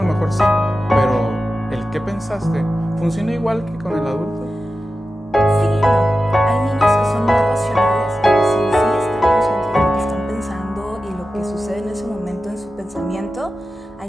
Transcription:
grand piano
Already playing: G#1 F#3 D#4 G#4 C#5 F#5 A5 C#6
0.40 D#5 G#5 B5 D#6
0.90 A1 C#5 F#5 A5 C#6
2.42 E3
3.90 D#4 G#4
5.34 G#1 G#4 C#5 E5 G#5
5.83 B4 E5 G#5 B5
6.33 C#5 F#5 A5 C#6
6.81 G#3 D#5 G#5 B5 D#6
7.28 B4 E5 G#5 B5
7.75 C#5 F#5 A5 C#6
8.24 D#4 F#4 G#4 C#5 E5 G#5
8.73 A4 D#5 F#5 A5
9.22 B4 E5 G#5 B5
9.74 C#2 C#5 F#5 A5 C#6
11.34 G#3
12.95 C#4 E4

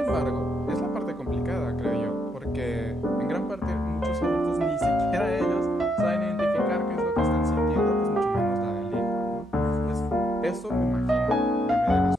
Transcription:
grand piano
0.08 E1 G4 C5
0.67 G3 A3 C4 D4
1.26 E1
1.84 G3 A3 C4 D4
2.44 E1
3.03 G3 A3 B3 C4 D4
3.62 D2
4.02 C5
4.21 F3 C4 D4 D5
4.61 E5
4.81 A1 F5
5.20 A4
5.39 F3 C4 D4 C5
5.80 E5
5.98 G#2 D#5
6.39 D5
6.55 G#3 A#3 C4 F#4 B4
6.59 C5
6.98 A#4
7.16 D#2 D#3 C5
7.57 A#4
7.75 G#3 A#3 C4 F#4 G#4
8.16 G4
8.34 G2 F4
8.93 G3 A#3 F4
9.53 D2 D3
10.11 G3 A#3 F4
10.70 B1
11.09 D#5
11.28 A3 B3 C#4 D#4 G#5
11.69 F5
11.87 F#1 F#2 F#5

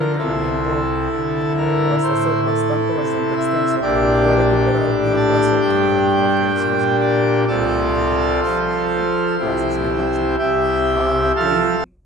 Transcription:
pipe organ
Already playing: D3 F4 A#4
0.18 C2 C3 E4 A4
1.11 D3
1.57 A#4
2.02 A2 C5
2.46 A4
2.92 C3
3.36 E5
3.82 A#1 A#2 D4 G4 D5
4.71 A2
5.16 A5
5.61 G2 G5
6.53 A#2
7.00 D5
7.48 C2 C3 F4 A4 D5
8.43 F3 C5
9.39 C2 C3 E4 G4
10.39 C2 G4 E5 G5
11.36 F3 A4 F5 A5

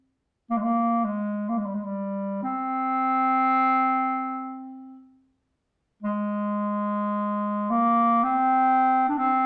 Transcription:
clarinet
0.50 A#3
0.57 G#3
0.63 A#3
1.04 G#3
1.49 A#3
1.58 G#3
1.66 G3
1.75 G#3
1.84 G3
2.43 C4
6.03 G#3
7.70 A#3
8.23 C4
9.08 D4
9.17 C4

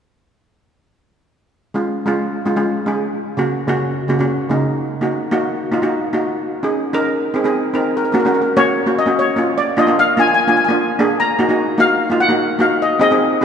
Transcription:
steel pan
1.74 G#3 C#4 F4
2.06 G#3 C#4 F4
2.45 G#3 C#4 F4
2.56 G#3 C#4 F4
2.86 G#3 C#4 G#4
3.37 C#3 A#3 C#4 F#4
3.68 C#3 A#3 C#4 F#4
4.08 C#3 A#3 C#4 F#4
4.19 C#3 A#3 C#4 F#4
4.50 C#3 A#3 C#4 D#4
5.01 A#3 D#4 F#4
5.31 A#3 D#4 F#4
5.72 A#3 D#4 F4
5.82 A#3 D#4 F#4
6.13 A#3 D#4 F#4
6.63 C#4 D#4 G#4
6.93 C#4 D#4 A#4
7.34 C4 D#4 G#4
7.44 C4 D#4 G#4
7.74 C4 D#4 A#4
7.97 A#4
8.05 A#4
8.12 A#3 C#4 F#4 A#4
8.20 A#4
8.25 A#3 C#4 F#4 A#4
8.34 A#4
8.41 A#4
8.57 A#3 C#4 F#4 C#5
8.86 A#3 C#4 F#4
8.99 D#5
9.06 A#3 C#4 F#4
9.19 C#5
9.36 A#3 C#4 F4
9.58 D5
9.77 A#3 D4 F4 D#5
9.87 A#3 D4 F4
9.99 F5
10.17 A#3 D4 F4 G#5
10.28 G#5
10.34 G#5
10.40 G#5
10.48 A#3 D4 F4 G#5
10.57 G#5
10.65 G#5
10.69 A#3 D4 F4
10.99 A#3 D4 G#4
11.20 A#5
11.39 A#3 D#4 F#4
11.49 A#3 D#4 F#4
11.78 A#3 D#4 F#4 F5
12.10 A#3 D#4 F4
12.20 F#5
12.29 A#3 D#4 F#4
12.59 A#3 D#4 F#4 F5
12.82 D#5
12.99 C4 D#4 G#4 D#5
13.11 C4 D#4 G#4

